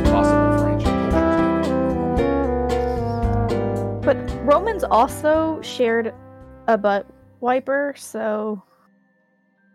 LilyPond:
<<
  \new Staff \with { instrumentName = "Nylon-string guitar" } { \time 4/4 \key c \major \tempo 4 = 113 << { <g bis e'>4. <g c' e'>4 <g c' e'>4. | <b f' bes'>4 <b f' bes'>4 r8 <b f' bes'>4 <e b d'>8~ | <e b d'>4. <e b d'>4 <e d'>4.~ | <e d'>8 r8 <e d'>4. <e b d'>4 <e b d'>8 | } \\ { a,2 e2 | des2 aes,2 | c2 g,2 | c2 g,2 | } >> }
  \new Staff \with { instrumentName = "Trombone" } { \time 4/4 \key c \major d'4. r8 e'4 c'8 b8 | des'8 b4 bes4 g4 r8 | g2 a8 b4 c'8~ | c'2~ c'8 r4. | }
  \new Staff \with { instrumentName = "Upright bass" } { \clef bass \time 4/4 \key c \major a,,4. e,8 e,8 e,4. | des,4. aes,,8 aes,,8 aes,,4. | c,4. g,8 g,8 r4. | c,4. g,8 g,8 r4. | }
  \new DrumStaff \with { instrumentName = "Drums" } \drummode { \time 4/4 <hh bd ss>8 hh8 hh8 <hh bd ss>8 <hh bd>8 hh8 <hh ss>8 <hh bd>8 | <hh bd>8 hh8 <hh ss>8 <hh bd>8 <hh bd>8 <hh ss>8 hh8 <hh bd>8 | <hh bd ss>8 hh8 hh8 <hh bd ss>8 <hh bd>8 hh8 <hh ss>8 <hh bd>8 | <hh bd>8 hh8 <hh ss>8 <hh bd>8 <hh bd>8 <hh ss>8 hh8 <hh bd>8 | }
>>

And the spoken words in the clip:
possible for ancient cultures to have indoor plumbing. But Romans also shared a butt wiper, so